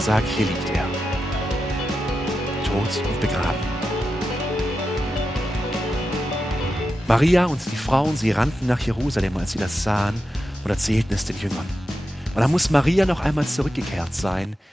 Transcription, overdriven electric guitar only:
Already playing: F#3
0.00 A3 C#4 F#4
0.35 F#3 A3 C#4 F#4
0.55 A3 C#4 F#4
0.74 F#3 A3 C#4 F#4
0.94 A3 C#4 F#4
1.13 F#3 A3 C#4 F#4
1.33 A3 C#4 F#4
1.52 F#3 A3 C#4 F#4
1.71 A3 C#4 F#4
1.90 F#3 A3 C#4 F#4
2.29 F#3 A3 C#4 F#4
2.48 A3 C#4 F#4
2.67 F#3 A3 C#4 F#4
2.86 A3 C#4 F#4
3.06 F#3 A3 D4 F#4
3.26 A3 D4 F#4
3.44 F#3 A3 D4 F#4
3.63 A3 D4 F#4
3.82 F#3 A3 D4 F#4
4.20 F#3 A3 D4 F#4
4.41 A3 D4 F#4
4.59 F#3 A3 D4 F#4
4.78 A3 D4 F#4
4.96 F#3 A3 D4 F#4
5.16 A3 D4 F#4
5.35 F#3 A3 D4 F#4
5.55 A3 D4 F#4
5.73 F#3 A3 D4 F#4
6.11 F#3 A3 D4 F#4
6.30 A3 D4 F#4
6.50 F#3 A3 D4 F#4
6.70 A3 D4 F#4

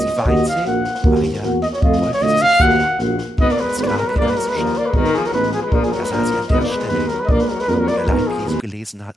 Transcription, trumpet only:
Already playing: D#5
0.20 C#5
0.27 D#5
0.48 F5
0.67 F#5
1.63 D#5
1.73 C#5
1.82 D#5
2.13 C#5
2.23 D#5
2.42 F5
2.62 F#5
3.40 D#5
3.52 D5
3.60 B4
3.80 B4 D5
3.87 B4
3.98 A#4
4.07 B4
4.17 D5
4.28 B4
4.37 A#4
4.49 B4
4.56 A#4
4.77 D5
4.86 B4
4.95 A#4
5.15 G#4
5.26 A#4
5.34 B4
5.53 G#4
5.63 B4
5.72 A#4
5.83 G#4
5.92 A#4
6.02 B4
6.11 A#4
6.50 D#5
6.61 D5
6.69 B4
6.88 B4
7.08 A#4
7.20 B4
7.26 D5 D#5
7.40 B4
7.48 A#4
7.60 B4
7.69 A#4
7.74 B4
7.79 A#4
7.88 D5
7.97 B4 D5
8.07 A#4
8.27 G#4
8.48 B4

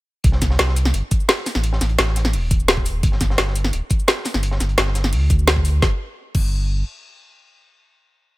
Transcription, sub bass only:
0.24 C2
0.42 C2
0.59 C2
0.94 G1
1.55 A1
1.81 A1
1.99 A1
2.33 D#1
3.03 G1
3.21 G1
3.38 G1
3.73 D1
4.34 G1
4.60 G1
4.78 G1
5.13 D2
5.82 G1
6.35 G1

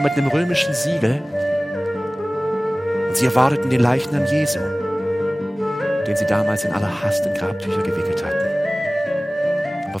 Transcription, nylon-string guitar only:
0.09 D3 F3 A3 D4
0.29 A2
0.49 D3 F3 A3 D4
0.70 D3
0.89 D3 F3 A3 D4
1.08 D3 F3 A3 D4
1.29 G2
1.51 D3 G3 A#3 D4
1.71 G2
1.93 D3 G3 A#3 D4
2.13 G2
2.33 D3 G3 A#3 D4
2.52 D3 G3 A#3 D4
2.73 G2
2.94 D3 G3 A#3 D4
3.15 G2
3.36 D3 G3 A#3 D4
3.56 G2
3.76 D3 G3 A#3 D4
3.95 D3 G3 A#3 D4
4.15 G2
4.37 D3 G3 A#3 D4
4.57 G2
4.78 D3 G3 A#3 D4
4.99 G2
5.19 D3 G3 A#3 D4
5.39 D3 G3 A#3 D4
5.60 D3
5.80 D3 F3 A3 D4
5.99 A2
6.20 D3 F3 A3 D4
6.40 D3
6.61 D3 F3 A3 D4
6.79 D3 F3 A3 D4
7.00 G2
7.21 D3 G3 A#3 D4
7.42 G2
7.64 D3 G3 A#3 D4
7.83 G2
8.02 D3 G3 A#3 D4
8.22 D3 G3 A#3 D4
8.40 D3
8.63 D3 F3 A3 D4
8.82 A2
9.04 D3 F3 A3 D4
9.25 D3
9.43 D3 F3 A3 D4
9.63 D3 F3 A3 D4
9.84 G2

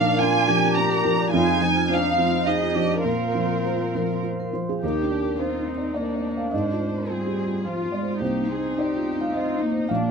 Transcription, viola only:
Already playing: D4
1.32 D#4
1.89 D#4
2.46 D#4
2.74 D4
3.04 C4
4.81 G4
5.40 D#4
5.96 D4
7.09 C4
7.65 F4
8.22 D#4
9.91 D4

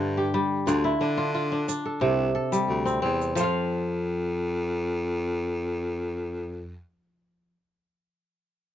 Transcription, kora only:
Already playing: G2 D3 C5 E5
0.17 G4
0.34 G3
0.67 D3 F4
0.84 E4
1.01 D4
1.17 F4
1.34 F4
1.52 D4
1.68 D4
1.85 A4
2.01 C3
2.35 A4
2.52 G3
2.85 C4
3.02 C4
3.35 F3
3.40 F4 F5

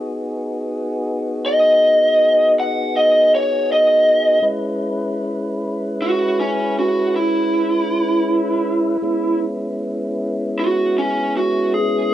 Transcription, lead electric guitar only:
1.46 D#5
2.60 F#5
2.96 D#5
3.35 C#5
3.72 D#5
6.02 F#4
6.40 C#4
6.79 F#4
7.16 E4
10.59 F#4
10.98 C#4
11.37 F#4
11.74 G#4

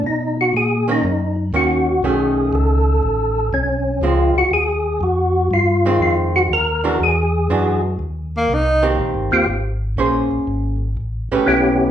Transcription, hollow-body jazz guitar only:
0.88 D#3 A#3 C#4
1.54 D#3 A#3 C#4
2.04 D#3 A3 C#4
4.03 F3 G#3 C4
5.86 D#3 G#3 C4
6.84 E3 G#3 D4 F#4
7.50 E3 G#3 D4 F#4
8.82 D#3 A#3 C4 G4
9.98 A#3 C#4 G#4 C5
11.32 A3 C#4 G4 B4

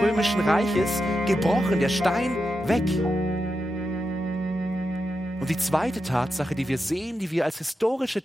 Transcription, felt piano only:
Already playing: C#2 G#3 G#4 A#4
0.16 F5
0.46 G#4
0.76 C#2
1.06 G#3
1.37 A#4
1.68 G#4
2.00 F5
2.35 G#4
2.70 D#2
2.77 D#3
2.83 F#3
2.90 F#4
2.98 A#4
3.05 F#5

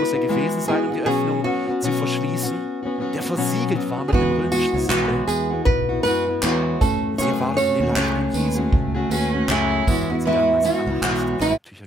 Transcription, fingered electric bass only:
4.13 E2
4.73 C#2
4.89 B1
5.28 E2
5.66 B1
6.05 F#2
6.43 E2
6.81 F#2
7.19 F#2
7.80 D#2
7.96 C#2
8.34 D#2
8.72 C#2
9.09 D#2
9.48 C#2
9.87 E2
10.87 C#2
11.02 B1
11.40 A1

